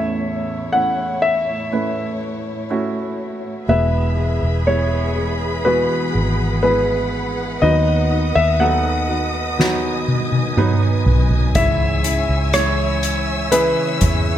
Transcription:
Already playing: A1 E2 A2 A3 C#4 E4 C#5 E5
0.73 A3 C#4 E4 C#5 F#5
1.22 E5
1.72 A3 C#4 E4 B4
2.70 A3 C#4 E4 F#4
3.68 E1 E2 B2 E3 G#3 B3 E4 G#4 B4 E5 B5
4.17 E3 G#3 B3 G#4
4.43 E1
4.66 E3 G#3 B3 E4 G#4 C#5
5.15 E3 G#3 B3 G#4
5.65 E2 B2 E3 G#3 B3 E4 F#4 G#4 B4 F#5
6.15 G#1
6.63 E3 G#3 B3 E4 G#4 B4
7.62 D#2 D#3 F#3 B3 D#4 F#4 B4 D#5 D#6
8.10 B3 D#4 F#4
8.35 D#2 E5
8.59 D#3 F#3 B3 D#4 F#4 A4 F#5
9.09 B3 D#4 F#4
9.58 D#3 F#3 B3 D#4 F#4 G#5, snare
10.08 high tom
10.32 high tom
10.56 D#3 F#3 B3 D#4 F#4 B4, mid tom
11.06 B1, floor tom
11.31 floor tom
11.54 C#2 G#2 C#3 E3 G#3 C#4 E4 C#5 E5 E6, kick, closed hi-hat
12.04 G#3 C#4 E4, closed hi-hat
12.29 C#2
12.52 E3 G#3 C#4 E4 C#5, cross-stick, closed hi-hat
13.03 closed hi-hat
13.51 C#3 E3 G#3 C#4 E4 G#4 B4, closed hi-hat
14.01 E2, kick, closed hi-hat

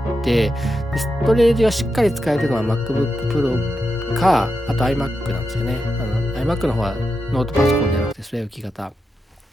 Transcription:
Already playing: C#2 G#4 C#5 F5 G#5 A#5 B5
0.05 C#3 G#3 F4 C#5
0.25 B5
0.34 C#3
0.63 G#2 C#3
0.92 C#3 A#5 A#6
1.21 C#3 G#3 F4 C#5
1.50 C#3
1.78 A#1 A#2 F4 A#4 C#5 F6
2.08 A#3
2.37 A#2 A#3 F4 C#5 F#6 A#6
2.66 A#2
2.94 A#2 A#3 F4 C#5 C7
3.24 A#2
3.53 F2 A#2
3.81 A#2
4.10 A#2 A#3 F4 C#5
4.40 A#2
4.67 A#1 A#2 F4 A#4 C#5
4.98 A#3
5.25 A#2 A#3 F4 C#5
5.55 A#2
5.82 A#2 A#3 F4 C#5
6.13 A#2
6.17 B6
6.41 F2 A#2
6.71 A#2
6.97 A#2 A#3 F4 C#5
7.28 A#2
7.55 F1 D2 F2 D4 G#4 C5 D5 F5 C6 F6 G6
7.86 F2

